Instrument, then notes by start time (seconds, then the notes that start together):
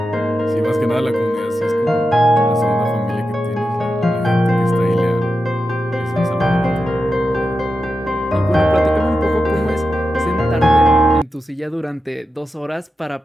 harp
Already playing: G#2 C4 G#4 C5 A#5 C6
0.13 A#3 C5
0.39 A#4
0.64 C5
0.90 A#4
1.14 C5
1.37 A#4
1.61 A#3 C5
1.86 D#3 F5
2.11 A#2 G#5
2.36 G#3 C#5
2.62 C5
2.85 C#5
3.09 G#4
3.34 C#5
3.56 G#4
3.80 G#3 C#5
4.02 F3 F5
4.25 A#2 G5
4.48 C4 C5
4.72 A#4
4.97 C5
5.21 G4
5.45 C5
5.69 G4
5.92 C4 C5
6.16 F3 D5
6.40 C2 G5
6.64 C4 C5
6.86 A#4
7.12 C5
7.34 G4
7.59 C5
7.83 G4
8.06 C4 C5
8.31 G2 D#5
8.54 D#2 G5
8.77 C4 C5
9.00 A#4
9.22 C5
9.45 G4
9.68 C5
9.92 G4
10.14 C4 C5
10.38 A#2 F5
10.61 D#2 G#5
10.85 C4 C5
11.10 A#4